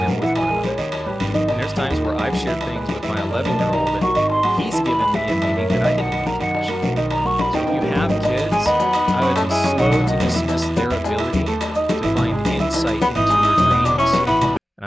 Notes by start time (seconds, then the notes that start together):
Already playing: F#3 F#4 A#4
0.07 A#1, high bongo, low bongo, high conga, low timbale, short guiro
0.21 E3 E4 E5 F#5, high conga, high timbale, short guiro
0.36 G#5, high bongo, high conga, high timbale, long guiro
0.50 G#3 G#4 A#4, high bongo, high conga
0.64 C#5, high bongo, high conga, high timbale, short guiro
0.78 D#2 D#3 D#4 D#5, high bongo, high conga, high timbale, short guiro
0.92 high bongo, high conga, high timbale
1.06 A1 G3 G4 B4, high bongo, high conga
1.20 G#1, high bongo, low bongo, high conga, high timbale, short guiro
1.34 D#3 D#4 D#5, high conga, high timbale, short guiro
1.48 D#3 D#4 D#5, high bongo, high conga, high timbale, long guiro
1.62 high bongo, high conga, high timbale
1.76 F#3 F#4 G#4, high bongo, high conga, short guiro
1.90 D#2 D#3 D#4 D#5, high bongo, high conga, high timbale, short guiro
2.05 high bongo, high conga, long guiro
2.18 F#3 F#4 G#4, high bongo, high conga, high timbale
2.32 C#2, high bongo, low bongo, high conga, short guiro
2.46 E3 E4 E5, high conga, high timbale, short guiro
2.61 high bongo, high conga, high timbale
2.75 G#3 G#4 B4, high bongo, high conga
2.89 high bongo, high conga, high timbale, short guiro
3.03 F#2 E3 E4 E5, high bongo, high conga, high timbale, short guiro
3.17 high bongo, high conga, high timbale, long guiro
3.30 A#3 A#4 D5, high bongo, high conga
3.45 B1 A5, high bongo, low bongo, high conga, high timbale, low timbale, short guiro
3.59 D#3 D#4 D#5, high conga, high timbale, short guiro
3.73 D#3 D#4 D#5 A#5, high bongo, high conga, high timbale, long guiro
3.87 high bongo, high conga, high timbale
4.01 F#3 F#4 A#4 C#6, high bongo, high conga, short guiro
4.15 G#1 D#3 D#4 D#5, high bongo, high conga, high timbale, short guiro
4.30 C6, high bongo, high conga, long guiro
4.43 F#3 F#4 G#4, high bongo, high conga, high timbale
4.57 C#2, high bongo, low bongo, high conga, short guiro
4.72 E3 E4 E5 A5, high conga, high timbale, short guiro
4.86 B5, high bongo, high conga, high timbale, long guiro
5.00 G#3 G#4 B4, high bongo, high conga
5.14 E5, high bongo, high conga, high timbale, short guiro
5.28 F#2 E3 E4 E5, high bongo, high conga, high timbale, short guiro
5.42 high bongo, high conga, high timbale, long guiro
5.56 A#3 A#4 C#5, high bongo, high conga
5.70 B1 E5, high bongo, low bongo, high conga, high timbale, low timbale, short guiro
5.84 D#3 D#4 D#5, high conga, high timbale, short guiro
5.98 D#3 D#4 D#5 F#5, high bongo, high conga, high timbale
6.12 high bongo, high conga, high timbale
6.26 F#3 F#4 A#4 A#5, high bongo, high conga, short guiro
6.40 F#2 D#3 D#4 D#5 F#5, high bongo, high conga, high timbale, short guiro
6.54 high bongo, high conga, long guiro
6.68 F#3 F#4 A#4, high bongo, high conga, high timbale
6.82 B1, high bongo, low bongo, high conga, low timbale, short guiro
6.96 D#3 D#4 D#5, high conga, high timbale, short guiro
7.11 A#5, high bongo, high conga, high timbale, long guiro
7.24 F#3 F#4 A#4 C#6, high bongo, high conga
7.39 B5, high bongo, high conga, high timbale, short guiro
7.53 D#2 D#3 D#4 D#5 G5, high bongo, high conga, high timbale, short guiro
7.67 low bongo, high conga, high timbale, long guiro
7.81 A#1 G3 G4 A#4, low bongo, high conga, low timbale
7.95 G#1, low bongo, high conga, short guiro
8.09 D#3 D#4 D#5, low bongo, high conga, low timbale, short guiro
8.23 D#3 D#4 D#5, high bongo, high conga, high timbale, long guiro, maracas
8.38 high bongo, high conga, high timbale, maracas
8.52 G#3 G#4 G#5, high bongo, high conga, short guiro, maracas
8.65 D#2 D#3 B3 D#4 D#5 B5, high bongo, high conga, high timbale, short guiro, maracas
8.80 F#3 F#4 F#5, high bongo, high conga, long guiro, maracas
8.93 D#4 D#5 D#6, high bongo, high conga, high timbale, maracas
9.07 F#2, high bongo, low bongo, high conga, short guiro, maracas
9.22 C#4 C#5 C#6, high conga, high timbale, short guiro, maracas
9.36 A3 A5, high bongo, high conga, high timbale, long guiro, maracas
9.50 G#3 E4 E5 G#5 E6, high bongo, high conga
9.64 C#4 C#5 C#6, high bongo, high conga, high timbale, short guiro, maracas
9.78 B1 D#3 F#3 D#4 D#5 F#5, high bongo, high conga, high timbale, short guiro, maracas
9.92 high bongo, high conga, low conga, high timbale, long guiro, maracas
10.06 D#3 F#3 F#4 D#5 F#5, high bongo, maracas
10.20 E2, high bongo, low bongo, high conga, high timbale, low timbale, short guiro, maracas
10.34 E4 E5 E6, high conga, high timbale, short guiro, maracas
10.48 E3 E4 E5, high bongo, high conga, high timbale, long guiro, maracas
10.62 high bongo, high conga, high timbale, maracas
10.76 B3 B4 B5, high bongo, high conga, short guiro, maracas
10.90 E2 E3 E4 E5, high bongo, high conga, high timbale, short guiro, maracas
11.04 G#3 G#4 G#5, high bongo, high conga, maracas
11.19 E4 E5 E6, high bongo, high conga, high timbale
11.33 D#2, high bongo, low bongo, high conga, short guiro, maracas
11.46 A3 A4 A5, high conga, high timbale, short guiro, maracas
11.61 high bongo, high conga, high timbale, long guiro, maracas
11.75 D#4 D#5 D#6, high bongo, high conga, maracas
11.89 A3 A4 A5, high bongo, high conga, high timbale, short guiro, maracas
12.03 G#1 E3 E4 E5, high bongo, high conga, high timbale, short guiro, maracas
12.17 high bongo, high conga, low conga, high timbale, long guiro, maracas
12.31 G#3 G#4 G#5, high bongo, high conga, low conga
12.45 C#2, high bongo, low bongo, high conga, high timbale, low timbale, short guiro, maracas
12.59 E4 E5 E6, high conga, high timbale, short guiro, maracas
12.73 E3 E4 E5, high bongo, high conga, high timbale, long guiro, maracas
12.87 high bongo, high conga, high timbale, maracas
13.01 B3 B4 B5, high bongo, high conga, short guiro, maracas
13.15 G#1 E3 D#4 E4 E5 D#6, high bongo, high conga, high timbale, short guiro, maracas
13.29 G#3 G#4 G#5, high bongo, high conga, long guiro, maracas
13.43 E4 E5 E6, high bongo, high conga, high timbale, maracas
13.57 E1, high bongo, low bongo, high conga, low timbale, short guiro, maracas
13.71 B3 B4 B5, high conga, high timbale, short guiro, maracas
13.85 D4 D6, high bongo, high conga, high timbale, long guiro, maracas
13.98 C#4 E4 E5 C#6 E6, high bongo, high conga, maracas
14.13 B3 B4 B5, high bongo, high conga, high timbale, short guiro, maracas
14.26 A1 E3 B3 E4 E5 B5, high bongo, high timbale, short guiro, maracas
14.41 high bongo, high conga, low conga, high timbale, maracas